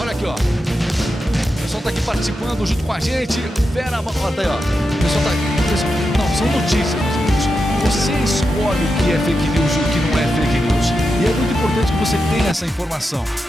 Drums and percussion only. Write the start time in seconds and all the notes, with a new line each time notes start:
0.12 closed hi-hat
0.40 kick, closed hi-hat
0.69 closed hi-hat
0.99 snare, closed hi-hat
1.27 kick, closed hi-hat
1.56 closed hi-hat
1.85 closed hi-hat
2.14 kick, snare, closed hi-hat
2.43 closed hi-hat
2.71 kick, closed hi-hat
3.00 closed hi-hat
3.29 snare, closed hi-hat
3.58 kick, closed hi-hat
3.86 closed hi-hat
4.16 closed hi-hat
4.44 kick, snare, closed hi-hat
4.73 closed hi-hat
5.01 kick, crash
5.29 open hi-hat
5.58 kick, snare, open hi-hat
5.86 open hi-hat
6.15 kick, open hi-hat
6.44 snare, open hi-hat
6.71 kick, snare, open hi-hat
7.00 open hi-hat
7.28 kick, open hi-hat
7.57 open hi-hat
7.86 kick, snare, open hi-hat
8.14 open hi-hat
8.43 kick, open hi-hat
8.72 open hi-hat
8.99 kick, snare, open hi-hat
9.28 open hi-hat
9.56 kick, crash
9.85 open hi-hat
10.13 kick, snare, open hi-hat
10.42 open hi-hat
10.70 kick, open hi-hat
10.99 open hi-hat
11.26 kick, snare, open hi-hat
11.54 open hi-hat
11.83 kick, open hi-hat
12.11 open hi-hat
12.39 kick, snare, open hi-hat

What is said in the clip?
Olha aqui, ó. O pessoal tá aqui participando junto com a gente. Vera, ó, tá aí, ó. O pessoal tá. Pessoal fica- Não, são notícias, meus amigos. Você escolhe o que é fake news e o que não é fake news. E é muito importante que você tenha essa informação.